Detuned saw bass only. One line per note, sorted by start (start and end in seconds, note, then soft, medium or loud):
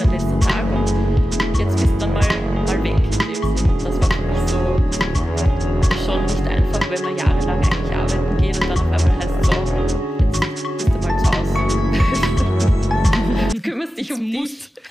0.04 1.16 F#1 loud
1.17 1.56 E1 medium
1.54 1.84 F#2 medium
1.85 2.74 F#1 loud
2.75 3.19 G#1 medium
3.43 3.64 G#1 medium
3.65 4.77 E1 loud
4.78 5.17 D1 medium
5.15 5.45 E2 medium
5.46 6.35 E1 loud
6.36 6.80 F#1 medium
7.26 8.38 E1 loud
8.39 8.77 D1 medium
8.76 9.06 E2 medium
9.07 9.96 E1 loud
10.20 10.41 G#1 medium
10.87 11.99 F#1 loud
12.00 12.39 E1 medium
12.37 12.67 F#2 medium
12.68 13.53 F#1 loud